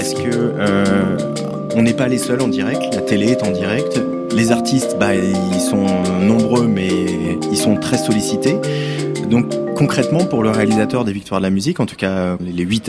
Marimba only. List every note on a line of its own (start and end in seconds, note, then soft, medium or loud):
0.00 0.15 G4 medium
0.00 0.15 D#5 medium
0.32 0.67 D3 medium
0.32 0.84 A4 medium
0.67 1.19 G4 medium
0.83 1.18 A3 medium
1.18 1.53 F4 medium
1.36 1.71 G3 medium
1.36 1.69 A#4 medium
1.70 2.22 A#4 medium
1.87 2.22 D4 medium
2.22 2.57 G4 medium
2.41 2.75 C4 medium
2.75 3.27 F5 medium
2.93 3.27 G4 medium
3.27 3.61 D#5 medium
3.44 3.78 F3 medium
3.44 3.77 A4 medium
3.78 4.30 A4 medium
3.95 4.30 C4 medium
4.30 4.65 F4 medium
4.47 4.82 A#3 medium
4.47 5.00 F5 medium
4.83 5.34 D#5 medium
5.00 5.34 F4 medium
5.34 5.69 D5 medium
5.51 5.86 C4 medium
5.51 5.85 D#5 medium
5.86 6.38 D#5 medium
6.03 6.38 G4 medium
6.38 6.72 C5 medium
6.55 6.90 D#3 medium
6.55 7.07 A#4 medium
6.89 7.41 A4 medium
7.07 7.42 A#3 medium
7.42 7.77 G4 medium
7.60 7.94 C4 medium
7.60 7.93 D#5 medium
7.94 8.46 D#5 medium
8.11 8.46 G4 medium
8.45 8.80 C5 medium
8.63 8.97 D3 medium
8.63 9.15 A4 medium
8.99 9.50 G4 medium
9.16 9.50 A3 medium
9.50 9.84 F4 medium
9.67 10.02 G3 medium
9.67 10.01 A#4 medium
10.02 10.54 A#4 medium
10.19 10.54 D4 medium
10.54 10.88 G4 medium
10.71 11.05 C4 medium
10.71 11.05 G5 medium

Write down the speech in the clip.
Parce que euh, on n'est pas les seuls en direct. La télé est en direct. Les artistes, bah, ils sont nombreux, mais ils sont très sollicités. Donc concrètement, pour le réalisateur des Victoires de la musique, en tout cas les huit